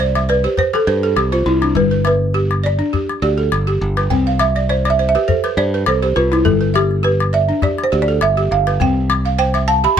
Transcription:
Already playing: fingered electric bass C2, balafon D5 E5
0.00 balafon C5 D5
0.15 balafon E5, calabash click
0.29 balafon B4 D5
0.44 balafon G4 C5
0.57 balafon B4 C5, calabash thump, calabash click
0.73 balafon A4, calabash click
0.87 fingered electric bass G2, balafon B4 C5
1.03 balafon A4
1.16 fingered electric bass C2, balafon G4, calabash click
1.32 balafon F4 C5, calabash click
1.46 fingered electric bass C2, balafon E4, calabash click
1.62 balafon D4, calabash click
1.75 fingered electric bass G1, balafon G3 B4, calabash thump, calabash click
1.91 balafon B4
2.05 balafon B4 E5, calabash click
2.34 balafon G4, calabash click
2.51 calabash click
2.64 balafon D5
2.79 balafon D4
2.93 balafon G4, calabash thump, calabash click
3.09 calabash click
3.22 fingered electric bass D2, balafon G4 D5
3.38 balafon A4
3.52 fingered electric bass G1, calabash click
3.67 balafon G4, calabash click
3.81 fingered electric bass G1, calabash click
3.97 balafon B4, calabash click
4.10 fingered electric bass C2, balafon C4 G5, calabash thump
4.27 balafon F5
4.39 balafon E5, calabash click
4.56 balafon D5, calabash click
4.69 balafon C5 D5
4.85 balafon D5, calabash click
4.90 balafon E5
4.99 balafon C5
5.09 balafon E5
5.15 balafon G4 B4, calabash click
5.28 balafon A4 C5, calabash thump
5.44 balafon B4, calabash click
5.57 fingered electric bass G2, balafon C5 D5, calabash click
5.74 balafon B4
5.86 fingered electric bass C2, balafon A4 C5, calabash click
6.02 balafon G4 C5
6.16 fingered electric bass C2, balafon F4 B4, calabash click
6.32 balafon E4, calabash click
6.45 fingered electric bass G1, balafon G3 A4, calabash thump, calabash click
6.61 balafon B4
6.74 balafon G4 E5, calabash click
6.91 calabash click
7.03 balafon G4 B4, calabash click
7.20 calabash click
7.33 balafon D5 E5
7.49 balafon D4
7.62 balafon G4 D5, calabash thump, calabash click
7.78 calabash click
7.84 balafon C5
7.92 fingered electric bass D2, balafon G4 D5
8.02 balafon D5
8.08 balafon A4
8.21 fingered electric bass G1, balafon E5, calabash click
8.37 balafon G4, calabash click
8.51 fingered electric bass G1, balafon F5, calabash click
8.67 balafon B4, calabash click
8.80 fingered electric bass C2, balafon C4 G5, calabash thump, calabash click
9.10 calabash click
9.25 balafon F5, calabash click
9.38 balafon C5 G5, calabash click
9.54 balafon E5, calabash click
9.68 balafon F5 A5
9.84 balafon G4 E5 B5

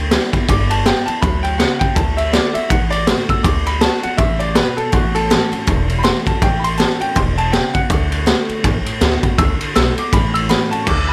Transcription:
Already playing: upright bass D2, steel-string acoustic guitar D3, upright piano G5
0.11 steel-string acoustic guitar G3 B3 E4, snare, ride
0.33 steel-string acoustic guitar B3 E4, kick, ride
0.48 upright bass G1, steel-string acoustic guitar G3, upright piano D6, kick, ride
0.70 upright piano A5, ride
0.86 steel-string acoustic guitar G3 B3 E4, upright piano G5, snare, ride
1.06 steel-string acoustic guitar B3 E4, upright piano A5, muted upright bass stroke, ride
1.22 upright bass D2, steel-string acoustic guitar F#3, upright piano B5, kick, ride
1.43 upright piano G5, ride
1.58 steel-string acoustic guitar C#3, upright piano F#5, snare, ride
1.79 upright piano G5, kick, ride
1.95 upright bass D2, steel-string acoustic guitar D3, upright piano A5, kick, ride
2.17 upright piano E5, ride
2.33 steel-string acoustic guitar D3 A3 B3 F#4, upright piano D5, snare, ride
2.54 steel-string acoustic guitar B3 F#4, upright piano E5, muted upright bass stroke, ride
2.69 upright bass A1, steel-string acoustic guitar A2, upright piano F#5, kick, ride
2.90 upright piano D5, ride
3.07 steel-string acoustic guitar D3 A3 B3 F#4, snare, ride
3.29 steel-string acoustic guitar B3 F#4, upright piano E6, kick, ride
3.43 upright bass D2, steel-string acoustic guitar D3, upright piano D6, kick, ride
3.66 upright piano B5, ride
3.81 steel-string acoustic guitar D3 A3 B3 F#4, upright piano A5, snare, ride
4.03 steel-string acoustic guitar B3 F#4, upright piano F#5, muted upright bass stroke, ride
4.17 upright bass A1, steel-string acoustic guitar C#3, upright piano E5, kick, ride
4.39 upright piano D5, ride
4.55 steel-string acoustic guitar B2, upright piano B4, snare, ride
4.77 upright piano A4, muted upright bass stroke, ride
4.92 upright bass A1, steel-string acoustic guitar A2, upright piano F#4, kick, ride
5.15 upright piano A4, ride
5.30 steel-string acoustic guitar E3 A3 C#4 F#4, snare, ride
5.52 steel-string acoustic guitar C#4 F#4, muted upright bass stroke, ride
5.67 upright bass E1, steel-string acoustic guitar E2, kick, ride
5.89 ride
5.99 upright piano B5
6.03 steel-string acoustic guitar E3 A3 C#4 F#4, upright piano C6, snare, ride
6.26 steel-string acoustic guitar C#4 F#4, upright piano A5, muted upright bass stroke, kick, ride
6.42 upright bass A1, steel-string acoustic guitar A2, upright piano G5, kick, ride
6.60 upright piano B5
6.64 upright piano C6, ride
6.78 steel-string acoustic guitar E3 A3 C#4 F#4, upright piano A5, snare, ride
7.00 steel-string acoustic guitar C#4 F#4, upright piano G5, muted upright bass stroke, ride
7.16 upright bass E1, steel-string acoustic guitar B2, upright piano C6, kick, ride
7.38 upright piano A5, ride
7.52 steel-string acoustic guitar C#3, upright piano G5, snare, ride
7.74 upright piano F#5, muted upright bass stroke, kick, ride
7.90 upright bass D2, steel-string acoustic guitar D3, kick, ride
8.12 ride
8.26 steel-string acoustic guitar D3 A3 B3 F#4, snare, ride
8.49 muted upright bass stroke, ride
8.64 upright bass A1, steel-string acoustic guitar A2, kick, ride
8.86 muted upright bass stroke, ride
9.01 upright bass D2, steel-string acoustic guitar D3 A3 B3 F#4, snare, ride
9.23 steel-string acoustic guitar B3 F#4, kick, ride
9.38 upright bass C#2, steel-string acoustic guitar D3, upright piano E6, kick, ride
9.60 muted upright bass stroke, ride
9.75 upright bass B1, steel-string acoustic guitar D3 A3 B3 F#4, upright piano E6, snare, ride
9.97 steel-string acoustic guitar B3 F#4, upright piano D6, muted upright bass stroke, ride
10.13 upright bass A1, steel-string acoustic guitar A2, upright piano B5, kick, ride
10.34 upright piano E6, ride
10.49 steel-string acoustic guitar E3 A3 C#4 F#4, upright piano B5, snare, ride
10.71 steel-string acoustic guitar C#4 F#4, upright piano A5, muted upright bass stroke, ride
10.83 upright piano C#6
10.87 upright bass D2, steel-string acoustic guitar D3, upright piano D6, kick, crash
11.09 upright piano B5

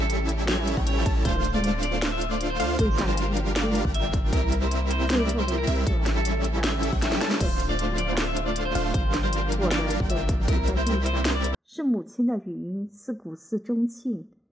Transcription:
Already playing: 808-style bass A1, string section C#3 A3 G4, supersaw synth G3 C#4 E4 A4 E5, synth pluck E5
0.00 clean electric guitar A4
0.10 closed hi-hat
0.29 closed hi-hat
0.48 clean electric guitar C#5, snare, closed hi-hat
0.67 closed hi-hat
0.77 808-style bass A1, supersaw synth G3 C#4 G5, synth pluck G5, kick
0.87 clean electric guitar C#5, closed hi-hat
1.06 808-style bass A1, supersaw synth G3 C#4 E4 A4 A5, synth pluck A5, kick, closed hi-hat
1.25 808-style bass D1, string section D3 C4 F4, supersaw synth A3 D4 F4 C5 F5, clean electric guitar C5, synth pluck F5, kick, closed hi-hat
1.44 closed hi-hat
1.54 clean electric guitar D5
1.64 closed hi-hat
1.83 clean electric guitar D5, closed hi-hat
2.02 snare, closed hi-hat
2.12 clean electric guitar E5
2.21 closed hi-hat
2.31 clean electric guitar D5
2.41 closed hi-hat
2.50 clean electric guitar C5
2.60 808-style bass D2, supersaw synth A3 D4 F4 C5 F5, synth pluck F5, closed hi-hat
2.79 808-style bass G1, string section F3 A#3 G4, supersaw synth G3 A#4 F5, clean electric guitar C5, synth pluck F5, kick, closed hi-hat
2.98 snare, closed hi-hat
3.08 clean electric guitar C5
3.17 closed hi-hat
3.37 closed hi-hat
3.56 clean electric guitar D5, snare, closed hi-hat
3.75 closed hi-hat
3.85 808-style bass G1, supersaw synth G3, synth pluck G5, kick
3.94 clean electric guitar E5, closed hi-hat
4.13 kick, closed hi-hat
4.33 808-style bass C2, string section C3 A#3 E4, supersaw synth G3 C4 E4 A#4 E5, clean electric guitar A#4, synth pluck E5, kick, closed hi-hat
4.52 closed hi-hat
4.62 clean electric guitar C5
4.71 closed hi-hat
4.91 clean electric guitar C5, closed hi-hat
5.10 snare, closed hi-hat
5.19 clean electric guitar D5
5.29 closed hi-hat
5.39 clean electric guitar C5
5.48 closed hi-hat
5.58 clean electric guitar A#4
5.67 808-style bass C2, supersaw synth G3 C4 E4 A#4 E5, synth pluck E5, closed hi-hat
5.86 808-style bass A1, string section C#3 A3 G4, supersaw synth C#4 E4 A4 E5, clean electric guitar A4, synth pluck E5, kick, closed hi-hat
6.06 snare, closed hi-hat
6.16 clean electric guitar A4
6.25 closed hi-hat
6.44 closed hi-hat
6.64 clean electric guitar E5, snare, closed hi-hat
6.83 closed hi-hat
6.92 808-style bass A1, supersaw synth G3 E4 A4, synth pluck G5, kick
7.02 clean electric guitar E5, snare, closed hi-hat
7.12 snare
7.21 supersaw synth G3 C#4 E4 A4 A5, synth pluck A5, snare, closed hi-hat
7.31 snare
7.40 808-style bass D1, string section D3 C4 F4, supersaw synth A3 D4 F4 C5, clean electric guitar C5, synth pluck F5, kick, closed hi-hat, crash
7.60 closed hi-hat
7.69 clean electric guitar D5
7.79 closed hi-hat
7.98 clean electric guitar D5, closed hi-hat
8.17 snare, closed hi-hat
8.27 clean electric guitar E5
8.37 closed hi-hat
8.46 clean electric guitar D5
8.56 closed hi-hat
8.65 clean electric guitar C5
8.75 808-style bass D1, supersaw synth A3 D4 F4 C5 F5, synth pluck F5, closed hi-hat
8.94 808-style bass G1, string section F3 A#3 G4, supersaw synth G3, clean electric guitar C5, synth pluck F5, kick, closed hi-hat
9.14 snare, closed hi-hat
9.23 clean electric guitar C5
9.33 closed hi-hat
9.52 closed hi-hat
9.71 clean electric guitar D5, snare, closed hi-hat
9.90 closed hi-hat
10.00 808-style bass G1, supersaw synth G3 A#4 G5, synth pluck G5, kick
10.10 clean electric guitar E5, closed hi-hat
10.29 kick, closed hi-hat
10.48 808-style bass C2, string section C3 E4, supersaw synth G3 C4 E4 A#4 E5, clean electric guitar A#4, synth pluck E5, kick, closed hi-hat
10.67 closed hi-hat
10.77 clean electric guitar C5
10.87 closed hi-hat
11.06 clean electric guitar C5, closed hi-hat
11.25 snare, closed hi-hat
11.35 clean electric guitar D5
11.44 closed hi-hat

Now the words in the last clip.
不要扰乱他的精神，跪下来念经。”最后的一刻，让他平安的起身吧。我们都匍匐在地上，是母亲的语音似鼓似钟磬，